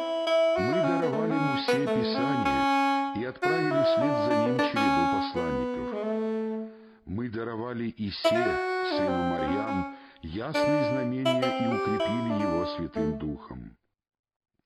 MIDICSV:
0, 0, Header, 1, 2, 480
1, 0, Start_track
1, 0, Tempo, 288046
1, 440, Time_signature, 4, 2, 24, 8
1, 22928, End_track
2, 0, Start_track
2, 0, Title_t, "Tenor saxophone"
2, 0, Program_c, 0, 66
2, 0, Note_on_c, 0, 64, 87
2, 434, Note_off_c, 0, 64, 0
2, 444, Note_on_c, 0, 64, 88
2, 934, Note_on_c, 0, 66, 98
2, 959, Note_off_c, 0, 64, 0
2, 1219, Note_on_c, 0, 64, 86
2, 1244, Note_off_c, 0, 66, 0
2, 1393, Note_on_c, 0, 61, 93
2, 1418, Note_off_c, 0, 64, 0
2, 1687, Note_off_c, 0, 61, 0
2, 1701, Note_on_c, 0, 59, 85
2, 1863, Note_off_c, 0, 59, 0
2, 1873, Note_on_c, 0, 57, 86
2, 2177, Note_on_c, 0, 61, 105
2, 2202, Note_off_c, 0, 57, 0
2, 2652, Note_off_c, 0, 61, 0
2, 2802, Note_on_c, 0, 59, 89
2, 2941, Note_off_c, 0, 59, 0
2, 3113, Note_on_c, 0, 57, 78
2, 3574, Note_on_c, 0, 61, 85
2, 3599, Note_off_c, 0, 57, 0
2, 4069, Note_off_c, 0, 61, 0
2, 4084, Note_on_c, 0, 61, 101
2, 5455, Note_off_c, 0, 61, 0
2, 5706, Note_on_c, 0, 66, 92
2, 6183, Note_on_c, 0, 64, 90
2, 6208, Note_off_c, 0, 66, 0
2, 6679, Note_on_c, 0, 62, 87
2, 6704, Note_off_c, 0, 64, 0
2, 7153, Note_off_c, 0, 62, 0
2, 7168, Note_on_c, 0, 62, 91
2, 7444, Note_on_c, 0, 59, 74
2, 7469, Note_off_c, 0, 62, 0
2, 7630, Note_off_c, 0, 59, 0
2, 7640, Note_on_c, 0, 62, 79
2, 7768, Note_off_c, 0, 62, 0
2, 7934, Note_on_c, 0, 61, 97
2, 8818, Note_off_c, 0, 61, 0
2, 8928, Note_on_c, 0, 59, 76
2, 9868, Note_on_c, 0, 56, 77
2, 9893, Note_off_c, 0, 59, 0
2, 10048, Note_on_c, 0, 57, 76
2, 10073, Note_off_c, 0, 56, 0
2, 10995, Note_off_c, 0, 57, 0
2, 13732, Note_on_c, 0, 64, 87
2, 13804, Note_off_c, 0, 64, 0
2, 13917, Note_on_c, 0, 66, 90
2, 14858, Note_on_c, 0, 62, 87
2, 14883, Note_off_c, 0, 66, 0
2, 15132, Note_on_c, 0, 60, 78
2, 15157, Note_off_c, 0, 62, 0
2, 15603, Note_off_c, 0, 60, 0
2, 15627, Note_on_c, 0, 60, 75
2, 15791, Note_on_c, 0, 61, 75
2, 15816, Note_off_c, 0, 60, 0
2, 16078, Note_off_c, 0, 61, 0
2, 16106, Note_on_c, 0, 61, 63
2, 16539, Note_off_c, 0, 61, 0
2, 17578, Note_on_c, 0, 62, 88
2, 18444, Note_off_c, 0, 62, 0
2, 18755, Note_on_c, 0, 64, 88
2, 18867, Note_off_c, 0, 64, 0
2, 19032, Note_on_c, 0, 60, 80
2, 19530, Note_on_c, 0, 67, 93
2, 19555, Note_off_c, 0, 60, 0
2, 19966, Note_off_c, 0, 67, 0
2, 19992, Note_on_c, 0, 64, 81
2, 20492, Note_on_c, 0, 62, 70
2, 20517, Note_off_c, 0, 64, 0
2, 20637, Note_off_c, 0, 62, 0
2, 20653, Note_on_c, 0, 62, 76
2, 21343, Note_off_c, 0, 62, 0
2, 21592, Note_on_c, 0, 57, 71
2, 21846, Note_off_c, 0, 57, 0
2, 22928, End_track
0, 0, End_of_file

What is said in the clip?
Мы даровали Мусе Писание и отправили вслед за ним череду посланников. Мы даровали Исе, сыну Марьям, ясные знамения и укрепили его Святым Духом.